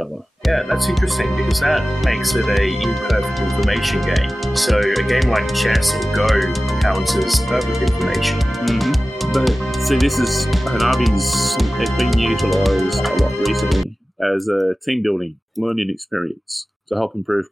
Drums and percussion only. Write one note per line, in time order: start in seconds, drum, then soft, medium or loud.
0.45 kick loud
0.45 closed hi-hat medium
0.58 closed hi-hat soft
0.71 closed hi-hat medium
0.84 closed hi-hat soft
0.97 kick loud
0.97 closed hi-hat medium
1.11 closed hi-hat soft
1.24 closed hi-hat medium
1.37 closed hi-hat soft
1.51 kick loud
1.51 closed hi-hat medium
1.64 closed hi-hat soft
1.77 closed hi-hat medium
1.91 closed hi-hat soft
2.04 kick loud
2.04 closed hi-hat medium
2.17 closed hi-hat soft
2.30 closed hi-hat medium
2.44 closed hi-hat soft
2.57 kick loud
2.57 closed hi-hat medium
2.70 closed hi-hat soft
2.84 closed hi-hat medium
2.97 closed hi-hat soft
3.10 kick loud
3.10 closed hi-hat medium
3.23 closed hi-hat soft
3.37 closed hi-hat medium
3.50 closed hi-hat soft
3.63 kick loud
3.63 closed hi-hat medium
3.76 closed hi-hat soft
3.90 closed hi-hat medium
4.03 closed hi-hat soft
4.16 kick loud
4.16 closed hi-hat medium
4.30 closed hi-hat soft
4.43 closed hi-hat medium
4.56 closed hi-hat soft
4.69 kick loud
4.69 closed hi-hat medium
4.83 closed hi-hat soft
4.96 closed hi-hat medium
5.09 closed hi-hat soft
5.22 kick loud
5.22 closed hi-hat medium
5.36 closed hi-hat soft
5.49 closed hi-hat medium
5.62 closed hi-hat soft
5.75 kick loud
5.75 closed hi-hat medium
5.89 closed hi-hat soft
6.02 closed hi-hat medium
6.15 closed hi-hat soft
6.29 kick loud
6.29 closed hi-hat medium
6.42 closed hi-hat soft
6.55 closed hi-hat medium
6.69 closed hi-hat soft
6.81 kick loud
6.81 closed hi-hat medium
6.95 closed hi-hat soft
7.08 closed hi-hat medium
7.22 closed hi-hat soft
7.34 kick loud
7.34 closed hi-hat medium
7.48 closed hi-hat soft
7.61 closed hi-hat medium
7.75 closed hi-hat soft
7.88 kick loud
7.88 closed hi-hat medium
8.01 closed hi-hat soft
8.15 closed hi-hat medium
8.28 closed hi-hat soft
8.41 kick medium
8.41 closed hi-hat medium
8.54 closed hi-hat soft
8.68 snare medium
8.68 closed hi-hat medium
8.81 snare medium
8.81 closed hi-hat soft
8.94 kick loud
8.94 closed hi-hat medium
9.21 closed hi-hat medium
9.34 closed hi-hat medium
9.47 kick loud
9.47 snare loud
9.47 closed hi-hat medium
9.74 closed hi-hat medium
9.87 closed hi-hat medium
10.00 kick loud
10.00 closed hi-hat medium
10.27 closed hi-hat medium
10.40 snare soft
10.40 closed hi-hat medium
10.53 kick loud
10.53 snare loud
10.53 closed hi-hat medium
10.67 closed hi-hat soft
10.80 closed hi-hat medium
10.93 closed hi-hat medium
11.06 kick loud
11.06 closed hi-hat medium
11.33 closed hi-hat medium
11.46 closed hi-hat medium
11.60 kick loud
11.60 snare loud
11.60 closed hi-hat medium
11.86 closed hi-hat medium
11.99 closed hi-hat medium
12.13 kick loud
12.13 closed hi-hat medium
12.39 closed hi-hat medium
12.53 snare soft
12.53 closed hi-hat medium
12.66 kick loud
12.66 snare loud
12.66 closed hi-hat medium
12.79 closed hi-hat soft
12.92 closed hi-hat medium
13.06 closed hi-hat medium
13.19 kick loud
13.19 closed hi-hat medium
13.45 closed hi-hat medium
13.59 closed hi-hat medium
13.71 kick loud
13.71 snare loud
13.71 closed hi-hat medium